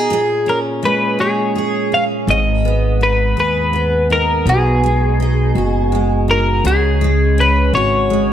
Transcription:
Already playing: D#4 G#4
0.10 A#2 G#4
0.46 C#4 A#4
0.83 G#3 B4
1.19 C#4 G#4 C#5
1.55 G#4
1.92 C#4 F5
2.27 G#1 G#2 D#5
2.65 B3
3.01 D#4 B4
3.37 D#2 G#4 B4
3.73 B3
4.10 D#4 A#4
4.46 B1 B2 G#4
4.83 G#3
5.20 D#4
5.55 F#1 F#4
5.92 G#3
6.28 D#4 A#4
6.64 C#2 C#3 G#4
7.01 G#3
7.38 C#4 B4
7.73 G#1 F#4 C#5
8.10 G#3

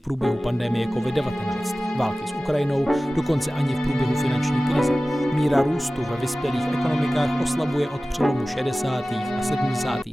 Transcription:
0.21 F#3 A3 C#4 F#4 G#4
2.87 D3 B3 C#4 D4 F#4 A4
4.71 C#4 D4
4.76 F#4 B4
5.54 C#3 B3 C#4 F4 G#4
8.21 B2 G#3 B3 D4 F#4 G#4

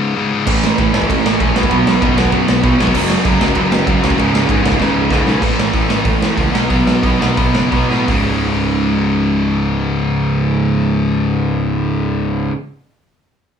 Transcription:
Already playing: C#2 G#2 C#3
0.16 C#2 G#2 C#3
0.32 C#2 G#2 C#3
0.47 A1 A2 E3 A3, kick, crash
0.64 snare
0.78 A1 A2 E3 A3, kick, ride
0.93 A1 A2 E3 A3, snare
1.02 kick
1.08 A1 A2 E3 A3, kick, ride
1.25 A1, snare
1.40 A#1 A2 E3 A3, kick, ride
1.55 B1 B2 F#3 B3, snare
1.63 kick
1.71 B1 B2 F#3 B3, kick, ride
1.85 B1, snare
2.01 F#1 B2 F#3 B3, kick, ride
2.16 B1 B2 F#3 B3, snare
2.25 kick
2.32 F#2 B2 F#3 B3, kick, ride
2.48 B1, snare
2.63 B1 B2 F#3 B3, kick, ride
2.79 B1 B2 F#3 B3, snare
2.87 kick
2.94 F#1 F#2 C#3 F#3, kick, crash
3.10 snare
3.25 F#1 F#2 C#3 F#3, kick, ride
3.40 F#1 F#2 C#3 F#3, snare
3.48 kick
3.55 F#1 F#2 C#3 F#3, kick, ride
3.71 F#1, snare
3.87 F#1 F#2 C#3 F#3, kick, ride
4.03 C#2 F#2 C#3 F#3, snare
4.10 kick
4.17 C#1 C#2 G#2 C#3, kick, ride
4.34 C#1, snare
4.48 G#1 C#2 G#2 C#3, kick, ride
4.63 C#1 C#2 G#2 C#3, snare
4.72 kick
4.78 G#1 C#2 G#2 C#3, kick, snare
4.96 C#1
5.11 C#1 C#2 G#2 C#3, kick, snare
5.26 B1 C#2 G#2 C#3, snare
5.41 A1 A2 E3 A3, kick, crash
5.58 A1, snare
5.73 A1 A2 E3 A3, kick, open hi-hat
5.88 A1 A2 E3 A3, snare
6.03 A2 E3 A3, kick, open hi-hat
6.22 A2, snare
6.36 C#2 A2 E3 A3, kick, open hi-hat
6.52 B1 B2 F#3 B3, snare
6.68 B1 B2 F#3 B3, kick, open hi-hat
6.86 B1, snare
7.02 B1 B2 F#3 B3, kick, open hi-hat
7.20 B2 F#3 B3, snare
7.36 B1 B2 F#3 B3, kick, open hi-hat
7.55 F#1, snare
7.71 B1 B2 F#3 B3, kick, open hi-hat
7.88 A2 B2 F#3 B3, snare
8.06 C#1 C#2 G#2, kick, open hi-hat
8.10 C#3

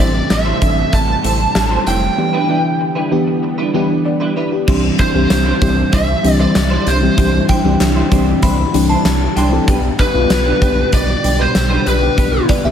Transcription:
Already playing: C3 G3 A3 G4
0.00 A1 E3 A3 C4 D4 G4 C5 D5
0.14 muted clean electric guitar stroke
0.30 A1 E5, muted clean electric guitar stroke, snare, closed hi-hat
0.45 A3 E4 G4 C5
0.61 A1 E3 A3 C4 D4, muted clean electric guitar stroke, kick, closed hi-hat
0.77 muted clean electric guitar stroke
0.92 A1 A5, muted clean electric guitar stroke, kick, closed hi-hat
1.08 muted clean electric guitar stroke
1.23 A1 A3 E4 G4 C5, closed hi-hat
1.39 muted clean electric guitar stroke
1.55 A1, muted clean electric guitar stroke, snare, closed hi-hat
1.71 A3 E4 G4 C5
1.86 F1 A3 E4 G4 C5 G5, closed hi-hat
2.02 muted clean electric guitar stroke
2.17 D3 E3 B3 D4 G4, muted clean electric guitar stroke
2.33 G3 D4 E4 B4
2.49 E3 G3 B3 D4 E4 B4
2.64 muted clean electric guitar stroke
2.80 muted clean electric guitar stroke
2.95 G3 D4 E4 B4
3.11 E3 B3 D4 G4, muted clean electric guitar stroke
3.27 muted clean electric guitar stroke
3.43 muted clean electric guitar stroke
3.58 G3 D4 E4 B4
3.73 E3 G3 B3 D4 E4 G4 B4
3.89 muted clean electric guitar stroke
4.05 D5, muted clean electric guitar stroke
4.20 G3 D4 E4 B4
4.36 G3 D4 E4 B4
4.52 G4, muted clean electric guitar stroke
4.67 C2 D3 E3 G3 C4 D4 E4 G4 C5, kick, crash
4.83 muted clean electric guitar stroke
4.98 G3 D4 E4 C5, kick, closed hi-hat
5.14 C2 E3 G3 C4 D4 E4 G4 C5
5.30 C2, muted clean electric guitar stroke, snare, closed hi-hat, tambourine
5.45 G3 D4 E4 C5
5.61 C2 E3 G3 C4 D4 E4 G4 C5, kick, closed hi-hat
5.77 muted clean electric guitar stroke
5.92 C2 G3 D4 E4 C5 E5, kick, closed hi-hat
6.08 muted clean electric guitar stroke
6.23 C2 E3 G3 C4 D4 G4, muted clean electric guitar stroke, closed hi-hat
6.39 G3 D4 E4 C5 D5
6.55 C2, snare, closed hi-hat, tambourine
6.70 G3 D4 E4 C5
6.86 C2 G3 D4 E4 C5, closed hi-hat
7.02 E3 G3 C4 D4 G4, muted clean electric guitar stroke
7.17 C2 E3 G3 C4 D4 E4 G4 C5, kick, closed hi-hat
7.33 muted clean electric guitar stroke
7.48 G3 D4 E4 C5 G5, kick, closed hi-hat
7.64 C2 E3 G3 C4 D4 E4 G4 C5
7.80 C2, muted clean electric guitar stroke, snare, closed hi-hat, tambourine
7.96 G3 D4 E4 C5
8.11 C2 E3 G3 C4 D4 E4 G4 C5, kick, closed hi-hat
8.27 muted clean electric guitar stroke
8.42 C2 G3 D4 E4 C5 B5, kick, closed hi-hat
8.59 muted clean electric guitar stroke
8.73 C2 E3 G3 C4 D4 G4, muted clean electric guitar stroke, closed hi-hat
8.89 G3 D4 E4 C5 A5
9.05 C2, snare, closed hi-hat, tambourine
9.21 muted clean electric guitar stroke
9.36 C2 G3 D4 E4 C5 G5, closed hi-hat
9.52 E3 G3 C4 D4 A4, muted clean electric guitar stroke
9.67 B1 B2 B3 D4 G4 B4, kick, closed hi-hat
9.83 muted clean electric guitar stroke
9.99 B3 D4 G4 B4, kick, closed hi-hat
10.14 B1 B3 D4 F4 G4 B4
10.30 B1, muted clean electric guitar stroke, snare, closed hi-hat, tambourine
10.45 B3 D4 G4 B4
10.61 B1 B3 D4 G4 B4, kick, closed hi-hat
10.77 muted clean electric guitar stroke
10.92 B1 B3 D4 G4 B4 D5, kick, closed hi-hat
11.08 muted clean electric guitar stroke
11.23 B1 B2 D4 G4, muted clean electric guitar stroke, closed hi-hat
11.39 B3 D4 G4 B4 C5
11.55 B1, muted clean electric guitar stroke, snare, closed hi-hat, tambourine
11.70 B3 D4 G4 B4
11.86 B1 B3 D4 G4 B4, closed hi-hat
12.02 B3 D4 G4, muted clean electric guitar stroke
12.17 B1 B3 D4 G4 A4 B4, kick, closed hi-hat
12.33 muted clean electric guitar stroke
12.48 B3 D4 G4 B4 D5, kick, closed hi-hat
12.64 B1 B3 D4 G4 B4 E5

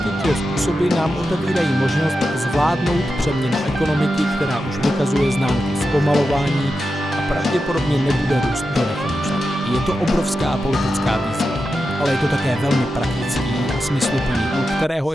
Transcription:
Already playing: G2 D3 G3 B3 D4 G4 D5 F5
0.08 G2
0.23 G2, kick, crash
0.56 D3, kick, ride
0.88 G3, snare, ride
1.06 kick
1.21 E3 B3, ride
1.39 G2
1.48 A5
1.54 G3 G5, ride
1.86 D3, ride
2.20 G3, snare, ride
2.52 B2 B3 A5, kick, ride
2.85 G2 B2 B5, kick, ride
3.10 C6
3.18 D3, kick, ride
3.32 B5
3.50 G3 A5, snare, ride
3.68 kick
3.76 G5
3.83 E2 B3, ride
3.97 G3 F5
4.15 G3, ride
4.48 D3, ride
4.66 G2
4.81 G3, snare, ride
5.15 B3 D6, kick, ride
5.48 G2 B5, kick, ride
5.81 D3 A5, kick, ride
6.13 G3 B5, snare, ride
6.30 kick
6.36 C6
6.46 E3 B3, ride
6.60 G2 B5
6.78 G3 A5, ride
7.12 D3 G5, ride
7.44 G3 A5, snare, ride
7.77 B2 B3 B5, kick, ride
8.09 G2 B2 A5, kick, ride
8.30 G5
8.43 D3, kick, ride
8.52 F5
8.75 G3 E5, snare, ride
8.97 D5
9.08 E2 B3, ride
9.26 G3, snare
9.40 G3, ride
9.73 D3, kick, ride
9.91 G2
10.06 G3, snare, ride
10.39 B3, kick, ride
10.72 G2, kick, crash
11.05 D3 E5, kick, snare, ride
11.38 G3, snare, ride
11.56 kick
11.66 E5
11.71 E3 B3, ride
11.75 F5
11.88 G2
12.03 G3, ride
12.08 G5
12.36 D3, ride
12.40 A5
12.55 B5
12.68 G3 C6, snare, ride
13.02 B2 B3 B5, kick, ride
13.22 A5
13.36 G2 B2, kick, ride
13.40 B5
13.53 snare
13.68 D3 C6, kick, snare, ride
13.88 B5
14.01 G3 A5, snare, ride
14.18 kick, snare
14.32 E2 B3 F#5, ride
14.37 G5
14.51 G3 F5, snare
14.67 G3 G5, ride

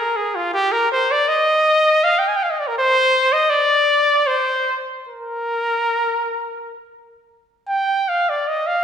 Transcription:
0.00 A#4
0.16 G#4
0.36 F4
0.53 G4
0.72 A#4
0.92 C5
1.11 D5
1.28 D#5
2.04 F5
2.19 G5
2.28 G#5
2.36 G5
2.43 F5
2.51 D#5
2.60 D5
2.68 A#4
2.78 C5
3.33 D#5
3.50 D5
4.27 C5
5.09 A#4
7.68 G5
8.09 F5
8.29 D5
8.48 D#5
8.67 F5

